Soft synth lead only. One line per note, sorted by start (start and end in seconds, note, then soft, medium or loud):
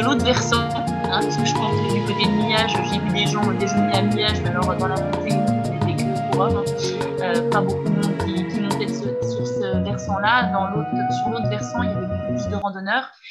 0.00 0.15 F5 loud
0.19 0.89 F5 loud
0.87 1.57 G#5 loud
1.55 2.25 B5 loud
2.23 2.59 A#5 loud
2.58 3.26 G#5 loud
3.60 4.24 F5 loud
4.63 4.98 D#5 loud
4.97 5.32 D5 loud
5.31 5.64 F5 loud
5.65 6.01 D#5 loud
5.99 6.35 F5 loud
6.33 8.37 A#4 loud
9.05 9.74 B4 medium
9.73 10.41 D#5 medium
10.41 11.45 F#5 loud
11.43 12.62 D#5 loud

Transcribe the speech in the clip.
l'autre versant, hein, parce que je pense que du côté de Miage, j'ai vu des gens déjeuner à Miage, mais alors dans la montée, on n'était que coureurs. Hein. Euh, pas beaucoup de monde qui, montait sur ce versant-là. Sur l'autre versant, il y avait beaucoup plus de randonneurs.